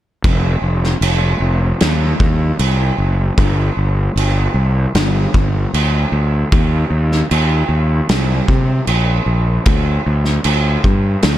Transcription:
0.24 F1, kick, crash
0.62 F1
0.84 snare
1.01 F1, crash
1.40 F1
1.81 D#2, snare, crash
2.20 D#2, kick
2.59 C2, crash
2.98 F#1
3.38 G1, kick, crash
3.77 G1
4.16 G1, crash
4.54 C2
4.95 G1, snare, crash
5.34 G1, kick
5.74 D2, crash
6.12 D2
6.52 D#2, kick, crash
6.91 D#2
7.12 snare
7.31 D#2, crash
7.69 D#2
8.09 C2, snare, crash
8.48 C3, kick
8.87 A#1, crash
9.26 A#1
9.66 D2, kick, crash
10.06 D2
10.25 snare
10.44 D2, crash
10.84 G2, kick
11.23 D2, snare, crash

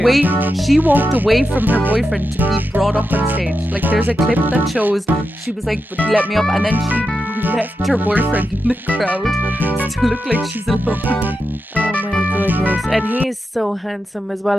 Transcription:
Already playing: D2
0.04 D4 F#4 A4
0.23 F#2 D4 F#4 A4, cowbell, high conga, short guiro
0.41 short guiro
0.58 A1, cowbell, high conga, long guiro
0.95 A1 D4 F#4 A4, cowbell, high conga, low timbale, short guiro
1.13 short guiro
1.31 G1, cowbell, high conga, long guiro
1.49 D4 G4 B4
1.67 B1 D4 G4 B4, cowbell, high conga, short guiro
1.85 short guiro
2.03 D2, cowbell, high conga, long guiro
2.39 G1 D4 G4 A4, cowbell, high conga, low conga, short guiro
2.57 short guiro
2.75 A1, cowbell, high conga, long guiro
2.93 C#4 E4 A4
3.10 C#2 C#4 E4 A4, cowbell, high conga, short guiro
3.28 short guiro
3.46 E2, cowbell, high conga, long guiro
3.82 E2 C#4 E4 A4, cowbell, high conga, low timbale, short guiro
4.01 short guiro
4.19 D2 D4 F#4 A4, high conga, high timbale, long guiro
4.36 D2 D4 F#4 A4, high conga, high timbale, long guiro
4.54 D2 D4 F#4 A4, high conga, high timbale, long guiro
5.08 D2 D4 F#4 A4, high conga, high timbale, long guiro
5.62 D2, high conga, long guiro
5.98 D4 F#4 A4 E5, high conga, short guiro
6.16 D5, short guiro
6.34 F#2 D4 F#4 A4 D5, high conga, long guiro
6.53 D4 F#4 A4
6.70 A1 D4 F#4 A4, high conga, short guiro
6.89 B4, short guiro
7.07 D2 A4, high conga, long guiro
7.43 D4 F#4 A4, high conga, short guiro
7.61 short guiro
7.79 F#2 D4 F#4 A4, high conga, long guiro
7.97 D4 F#4 A4
8.15 A1 D4 F#4 A4, high conga, short guiro
8.34 short guiro
8.52 G1, high conga, long guiro
8.88 D4 G4 B4 E5, high conga, short guiro
9.06 D5, short guiro
9.24 B1 D4 G4 B4 D5, high conga, long guiro
9.42 D4 G4 B4
9.60 D2 D4 G4 B4, high conga, short guiro
9.78 C#5, short guiro
9.96 G1 B4, high conga, long guiro
10.32 D4 G4 B4, high conga, short guiro
10.50 short guiro
10.68 B1 D4 G4 B4, high conga, long guiro
10.86 D4 G4 B4 D5
11.03 D2 D4 G4 B4 F#5, low conga, short guiro
11.22 G5, low conga, short guiro
11.40 D2, high conga, long guiro
11.76 D4 F#4 A4 E5, high conga, short guiro
11.94 D5, short guiro
12.12 F#2 D4 F#4 A4 D5, high conga, long guiro
12.30 D4 F#4 A4
12.48 A1 D4 F#4 A4, high conga, short guiro
12.66 B4, short guiro
12.84 D2 A4, high conga, long guiro
13.20 D4, high conga, short guiro

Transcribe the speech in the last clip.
away. She walked away from her boyfriend to be brought up on stage. Like there's a clip that shows she was like, "Let me up," and then she left her boyfriend in the crowd to look like she's alone. Oh my goodness. And he's so handsome as well.